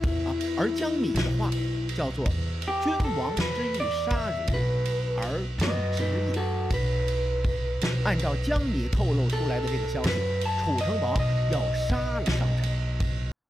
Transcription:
<<
  \new Staff \with { instrumentName = "Clean electric guitar" } { \time 12/8 \key b \phrygian \tempo 4. = 54 e'2~ e'8 r4 g'8 a'8 b'8 d''8 e''8 | b'4 r8 <b' dis''>8 <dis' b'>8 <fis' a'>8 b'2. | r8 a'4 b'8 a''8 dis''8 dis''2. | }
  \new Staff \with { instrumentName = "Upright bass" } { \clef bass \time 12/8 \key b \phrygian e,4. b,,4. e,4. e,4. | b,,4. fis,4. b,,4. b,,4. | b,,4. fis,4. b,,4. b,,4. | }
  \new DrumStaff \with { instrumentName = "Drums" } \drummode { \time 12/8 <bd cymr>8 cymr8 cymr8 <cymr sn>8 cymr8 cymr8 <bd cymr>8 cymr8 <bd cymr>8 <cymr sn>8 cymr8 <bd cymr>8 | <bd cymr>8 cymr8 cymr8 <cymr sn>8 cymr8 cymr8 <bd cymr>8 cymr8 <bd cymr>8 <cymr sn>8 cymr8 <bd cymr>8 | <bd cymr>8 cymr8 cymr8 <cymr sn>8 cymr8 cymr8 <bd cymr>8 cymr8 <bd cymr>8 <cymr sn>8 cymr8 <bd cymr>8 | }
>>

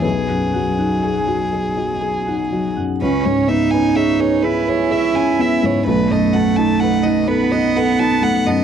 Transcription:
<<
  \new Staff \with { instrumentName = "Violin" } { \time 6/8 \key cis \minor \tempo 4. = 42 gis'2. | b'16 cis''16 e''16 gis''16 e''16 cis''16 b'16 cis''16 e''16 gis''16 e''16 cis''16 | b'16 dis''16 fis''16 a''16 fis''16 dis''16 b'16 dis''16 fis''16 a''16 fis''16 dis''16 | }
  \new Staff \with { instrumentName = "Harp" } { \time 6/8 \key cis \minor gis'16 fis''16 fis''16 fis''16 gis'16 dis''16 dis''16 dis''16 gis'16 fis''16 dis''16 fis''16 | cis'16 b'16 b'16 b'16 cis'16 gis'16 gis'16 gis'16 cis'16 b'16 gis'16 b'16 | b'16 a''16 a''16 a''16 b'16 fis''16 fis''16 fis''16 b'16 a''16 fis''16 a''16 | }
  \new Staff \with { instrumentName = "Felt piano" } { \time 6/8 \key cis \minor << { b'2~ b'8 r8 | r2. | r2. | } \\ { b,,16 fis,16 fis16 dis'16 gis'16 fis'16 gis'16 fis'16 gis'16 dis'16 fis16 fis,16 | cis,16 gis,16 b16 cis'16 gis'16 b'16 gis'16 b'16 gis'16 cis'16 b16 gis,16 | b,,16 fis,16 a16 dis'16 a'16 dis'16 a'16 dis'16 a'16 dis'16 a16 fis,16 | } >> }
  \new Staff \with { instrumentName = "Cello" } { \time 6/8 \key cis \minor fis2. | cis'8 dis'4 e'4. | a4. b4. | }
>>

